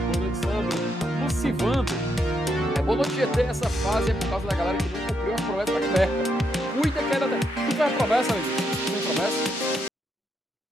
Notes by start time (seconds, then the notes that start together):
Already playing: A#1 D3 F3 A#3 D4 F4 A#4
0.14 kick, closed hi-hat
0.43 A#2 A#3 D4 F4 C5, kick, closed hi-hat
0.72 snare, clap, closed hi-hat
1.01 D#2 D#3 A#3 D#4 F4 A#4, closed hi-hat
1.30 kick, closed hi-hat
1.45 D#2
1.59 A#1 A#3 D#4 F4 A#4, closed hi-hat
1.74 kick
1.88 snare, clap, closed hi-hat
2.17 D#2 A#3 D#4 F4 A#4, kick, closed hi-hat
2.46 D3 A3 C4 D4 F#4 A4, closed hi-hat
2.76 D3, kick, closed hi-hat
3.05 snare, clap, closed hi-hat
3.34 D2, kick, closed hi-hat
3.63 A#3 D4 G4 A#4, kick, snare, closed hi-hat, crash, impact, riser
3.92 closed hi-hat
4.07 kick
4.21 snare, closed hi-hat
4.50 A#3 D4 G4 A#4, kick, closed hi-hat
4.80 kick, snare, closed hi-hat
4.94 A#3 D4 G4 A#4
5.09 kick, closed hi-hat
5.38 snare, closed hi-hat
5.67 A#3 D4 G4 A#4, closed hi-hat
5.81 A#3 D4 G4 C5
5.96 kick, snare, closed hi-hat
6.25 closed hi-hat
6.40 kick
6.54 snare, closed hi-hat
6.84 kick, closed hi-hat
6.98 A#3 D4 G4 A#4
7.13 snare, closed hi-hat
7.42 kick, closed hi-hat
7.56 A#3 D4 G4 C5
7.71 snare, closed hi-hat
7.85 A#3 D4 G4 C5
8.00 C4 D#4 G4 A#4, kick, closed hi-hat
8.29 D#3 A#3 C4 G4, kick, snare, closed hi-hat, shaker
8.44 shaker
8.58 snare, closed hi-hat, shaker
8.73 kick, shaker
8.87 snare, closed hi-hat, shaker
9.02 shaker
9.16 C4 D#4 G4 A#4, kick, snare, closed hi-hat, shaker
9.31 shaker
9.46 kick, snare, closed hi-hat, shaker
9.60 C4 D#4 G4 C5, shaker
9.75 kick, snare, closed hi-hat, shaker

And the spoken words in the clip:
boa noite, Sandro. Lucivando, É boa noite, GT. Essa fase é por causa da galera que não cumpriu as promessas da Liberta. Cuida que ainda tem. Tu fez promessa, Lenilson? Tu fez promessa?